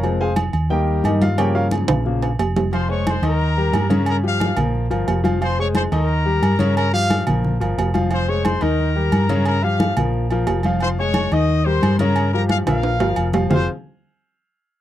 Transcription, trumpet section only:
X:1
M:4/4
L:1/8
Q:1/4=178
K:Fm
V:1 name="Trumpet section"
z8 | z8 | [cc'] [dd'] [cc'] [Bb]4- [Bb] | [Bb] f2 z4 z |
[cc'] [dd'] [cc'] [Bb]4- [Bb] | [Bb] f2 z4 z | [cc'] [dd'] [cc'] [Bb]4- [Bb] | [Bb] f2 z4 z |
[cc'] [dd']2 [ee']2 [cc']2 [Bb]- | [Bb] [Bb] f f4 z | c z6 z |]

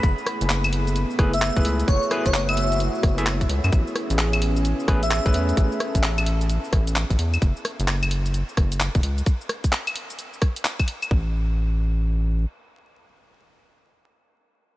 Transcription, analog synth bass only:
X:1
M:4/4
L:1/16
Q:"Swing 16ths" 1/4=130
K:F#m
V:1 name="Analog synth bass" clef=bass
F,,, z2 F,,,6 z F,,,3 F,,, C,,2 | F,,, z2 F,,,6 z F,,,3 E,,, C,, F,, | A,,, z2 A,,,6 z A,,,3 A,,, E,,2 | A,,, z2 A,,,6 z A,,,3 A,,, E,,2 |
F,,, z2 F,,,6 z F,,,3 F,,, C,,2 | z16 | A,,,12 z4 | z16 |]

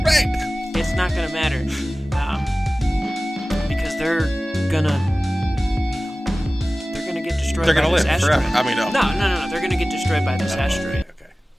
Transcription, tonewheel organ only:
X:1
M:4/4
L:1/16
Q:"Swing 16ths" 1/4=87
K:F#phr
V:1 name="Tonewheel organ"
[A,CE]8- [A,CE]2 [A,CE] z4 z | [A,CE]8- [A,CE]3 [A,CE]4- [A,CE] | [A,CE]8- [A,CE]2 z [A,CF]4- [A,CF] | [A,CE]8- [A,CE]3 [A,CE]4- [A,CE] |]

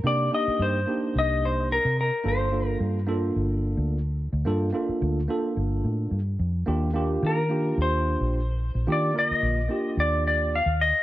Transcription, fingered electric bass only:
X:1
M:4/4
L:1/16
Q:"Swing 16ths" 1/4=109
K:Gm
V:1 name="Fingered electric bass" clef=bass
C,2 z2 G,,2 z2 C,,4- C,, C,2 z | G,,,4 G,,4 G,,,3 D,,4 D,, | G,,2 z2 D,,2 z2 G,,,2 A,,2 G,,2 F,,2 | E,,4 E,4 E,,3 B,,,4 B,,, |
E,2 z2 B,,,2 z2 E,,4- E,, E,,2 z |]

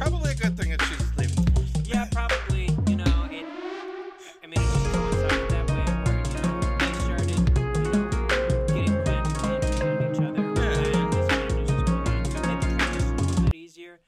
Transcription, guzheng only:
X:1
M:4/4
L:1/16
Q:1/4=160
K:Bbm
V:1 name="Guzheng"
z16 | z16 | z16 | [B,B]3 [Aa] [B,B]2 [Cc]2 [Dd]4 [Ee]2 [Dd]2 |
[Ff]3 [Ee] [Dd]2 [Ff]2 [Dd]8 | [Aa]3 [Gg] [Aa]2 [B,B]2 [Cc]4 [Dd]2 [Cc]2 | [Ee]3 [Dd] [Cc]2 [Ee]2 [Cc]6 [Aa]2 | [B,B]3 [Aa] [B,B]2 [Cc]2 [Dd]4 [Ee]2 [Dd]2 |
[Ff]3 [Ee] [Dd]2 [Ff]2 [Dd]8 |]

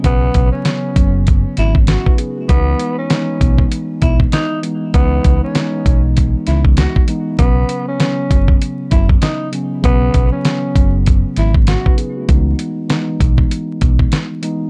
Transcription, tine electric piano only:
X:1
M:4/4
L:1/16
Q:"Swing 16ths" 1/4=98
K:C#m
V:1 name="Tine electric piano"
z12 z [DB] [B,G] [A,F]- | [A,F] z12 z3 | z16 | z16 |
z12 z [DB] [B,G] [A,F]- | [A,F] z12 z3 |]
V:2 name="Tine electric piano"
[C,F,B,C]2 z2 [C,F,B,C]6 z6 | [E,G,B,D]2 z2 [E,G,B,D]6 z4 [E,G,B,D]2 | [E,G,B,D]2 z2 [E,G,B,D]6 z4 [E,G,B,D]2 | [C,F,B,C]2 z2 [C,F,B,C]6 z4 [C,F,B,C]2 |
[C,F,B,C]2 z2 [C,F,B,C]6 z6 | [E,G,B,D]2 z2 [E,G,B,D]6 z4 [E,G,B,D]2 |]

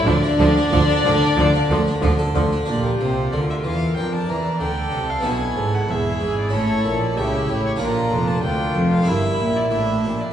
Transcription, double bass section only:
X:1
M:4/4
L:1/8
Q:1/4=93
K:Bblyd
V:1 name="Double bass section" clef=bass
D,, D,, D,, D,, D,, D,, D,, D,, | B,,, C,, D,, E,, F,, E,, D,, C,, | =B,,, ^G,,, E,,, G,,, A,,, _B,,, ^C,, A,,, | B,,, F,,, D,, F,,, G,,, B,,, A,,, B,,, |]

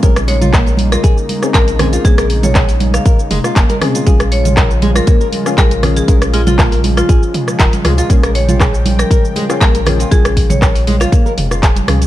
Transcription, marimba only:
X:1
M:4/4
L:1/16
Q:"Swing 16ths" 1/4=119
K:Dblyd
V:1 name="Marimba"
z2 d z4 B z4 B z3 | A z2 d z3 f6 z3 | z2 d z4 B z4 B z2 A- | A2 F F z3 F6 z3 |
z2 d z4 B z4 B z3 | A z2 d z3 f6 z3 |]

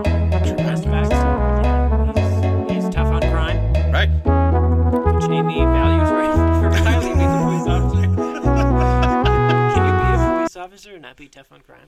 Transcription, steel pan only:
X:1
M:4/4
L:1/16
Q:1/4=115
K:E
V:1 name="Steel pan"
[G,B,E]2 z [G,B,D]4 z [G,C^E] [G,CE]4 z3 | [A,CF] z [A,CF] [A,CF]4- [A,CF] [B,EF]6 z2 | [B,EG] z [B,EF]2 z [B,EB]2 z [B,EG] z [B,EG]2 z2 [B,EG] z | [B,EG] z [B,EG]2 z [B,EF]2 z [B,EB] z [B,EG]2 z2 [B,EG] z |
[B,EF] z [B,EF]2 z [B,EF]2 z [B,EF] z [B,EA]2 z2 [B,EF] z |]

